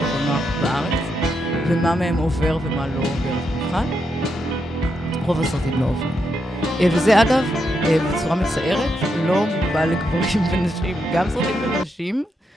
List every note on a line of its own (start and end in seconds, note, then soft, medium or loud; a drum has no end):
0.00 0.91 A2 medium
0.00 0.92 E3 loud
0.00 0.92 A3 medium
0.00 1.22 B3 medium
0.00 0.91 C4 medium
0.00 0.91 E4 loud
0.00 0.90 B4 loud
0.00 ride loud
0.04 0.23 A1 loud
0.33 0.53 A1 loud
0.33 ride medium
0.48 kick medium
0.63 0.83 D2 loud
0.63 snare loud
0.63 ride loud
0.91 1.12 A1 medium
0.91 1.22 A2 medium
0.91 1.20 E3 medium
0.91 1.21 A3 medium
0.91 1.21 C4 medium
0.91 1.21 E4 medium
0.91 1.20 B4 medium
0.91 kick medium
0.91 snare soft
0.91 ride medium
1.21 1.42 E1 loud
1.21 2.40 E3 medium
1.21 2.40 B3 medium
1.21 2.41 D4 medium
1.21 2.08 E4 medium
1.21 2.41 G#4 medium
1.21 2.41 B4 medium
1.21 kick medium
1.21 snare medium
1.53 1.72 D2 medium
1.53 high tom medium
1.67 high tom medium
1.82 2.02 E1 loud
1.82 mid tom loud
2.12 2.43 E1 medium
2.12 floor tom loud
2.28 floor tom medium
2.42 2.72 E1 medium
2.42 4.25 E3 medium
2.42 kick loud
2.42 ride loud
2.71 3.01 E1 medium
2.71 3.31 B3 medium
2.71 ride medium
3.02 3.31 E1 medium
3.02 3.91 G#4 medium
3.02 snare loud
3.02 ride medium
3.18 kick medium
3.32 3.61 E1 medium
3.32 4.50 B3 medium
3.32 ride medium
3.48 kick medium
3.61 3.91 E1 medium
3.61 4.21 D4 medium
3.61 ride medium
3.78 kick medium
3.92 4.21 E1 medium
3.92 5.42 G#4 medium
3.92 ride medium
4.22 4.79 E1 medium
4.22 5.72 D4 medium
4.22 snare loud
4.22 ride medium
4.51 5.11 B3 medium
4.51 ride medium
4.82 5.11 E1 loud
4.82 6.32 E3 medium
4.82 kick loud
4.82 ride medium
5.12 5.41 E1 medium
5.12 5.71 B3 medium
5.12 ride medium
5.43 5.71 E1 loud
5.43 6.33 G#4 medium
5.43 snare loud
5.43 ride medium
5.58 kick medium
5.73 6.01 E1 medium
5.73 6.91 B3 medium
5.73 ride medium
5.88 kick medium
6.01 6.31 E1 medium
6.01 6.61 D4 medium
6.01 ride medium
6.17 kick medium
6.32 6.61 B1 medium
6.32 7.23 G#4 medium
6.32 ride medium
6.62 6.91 B1 medium
6.62 7.22 D4 medium
6.62 snare loud
6.62 ride medium
6.66 6.95 C4 medium
6.93 7.21 E2 medium
6.93 7.22 B3 medium
6.93 7.25 D4 medium
6.93 snare medium
7.08 snare medium
7.22 7.45 D2 medium
7.22 7.80 D3 medium
7.22 7.80 E3 medium
7.22 7.68 A3 medium
7.22 7.52 E4 loud
7.22 7.67 F4 medium
7.22 7.66 A4 medium
7.22 kick loud
7.22 crash loud
7.39 snare soft
7.53 7.75 D2 medium
7.53 7.84 E4 medium
7.53 ride medium
7.67 7.82 A3 medium
7.67 7.82 F4 medium
7.67 7.83 A4 medium
7.67 kick medium
7.81 8.28 D2 medium
7.81 8.26 D3 medium
7.81 8.10 E3 medium
7.81 7.98 A3 medium
7.81 7.99 D4 medium
7.81 7.97 F4 loud
7.81 7.95 A4 loud
7.81 snare loud
7.81 ride medium
7.96 8.12 A3 medium
7.96 8.13 F4 medium
7.96 8.40 F4 loud
7.96 8.13 A4 medium
8.12 8.27 E3 medium
8.12 8.27 A3 medium
8.12 8.26 F4 medium
8.12 8.26 A4 medium
8.12 ride medium
8.42 8.64 D2 medium
8.42 8.74 E4 medium
8.42 kick medium
8.42 ride medium
8.57 8.86 A3 medium
8.57 8.86 F4 medium
8.57 8.85 A4 medium
8.71 8.94 C2 medium
8.71 9.01 C4 medium
8.71 ride medium
8.86 muted clean electric guitar stroke soft
8.86 kick medium
9.01 9.47 G#2 medium
9.01 9.60 D3 medium
9.01 9.31 E3 loud
9.01 9.31 A3 medium
9.01 9.32 D4 medium
9.01 9.32 F4 loud
9.01 9.33 A4 loud
9.01 snare loud
9.01 ride medium
9.32 9.60 E3 medium
9.32 9.46 A3 medium
9.32 9.64 D4 medium
9.32 9.45 F4 medium
9.32 9.44 A4 medium
9.32 ride medium
9.45 9.61 A3 medium
9.45 9.60 F4 medium
9.45 9.59 A4 medium
9.45 snare soft
9.61 9.85 F1 medium
9.61 10.19 F3 medium
9.61 10.07 A3 medium
9.61 10.79 A3 medium
9.61 10.06 C4 medium
9.61 10.05 F4 medium
9.61 kick loud
9.61 ride medium
9.91 10.15 F1 medium
9.91 ride medium
10.06 10.20 A3 medium
10.06 10.21 C4 medium
10.06 10.22 F4 medium
10.06 kick medium
10.21 10.67 F1 medium
10.21 10.50 F3 loud
10.21 10.37 A3 medium
10.21 10.36 C4 loud
10.21 10.35 F4 loud
10.21 snare loud
10.21 ride medium
10.36 10.51 A3 medium
10.36 10.52 C4 medium
10.36 10.52 F4 medium
10.51 10.97 F3 medium
10.51 10.66 A3 medium
10.51 10.66 C4 medium
10.51 10.65 F4 medium
10.51 kick medium
10.51 ride medium
10.66 muted clean electric guitar stroke medium
10.82 11.05 F1 medium
10.82 kick medium
10.82 ride loud
10.95 11.25 A3 medium
10.95 11.24 C4 medium
10.95 11.24 F4 medium
11.12 11.36 D2 medium
11.12 ride medium
11.25 muted clean electric guitar stroke medium
11.25 kick medium
11.40 11.83 D2 medium
11.40 11.69 F3 medium
11.40 11.70 A3 medium
11.40 11.70 C4 loud
11.40 11.71 F4 loud
11.40 snare loud
11.40 ride medium
11.45 11.75 C4 medium
11.70 11.83 F3 medium
11.70 11.83 A3 medium
11.70 11.83 C4 medium
11.70 11.82 D4 medium
11.70 11.83 F4 medium
11.70 ride medium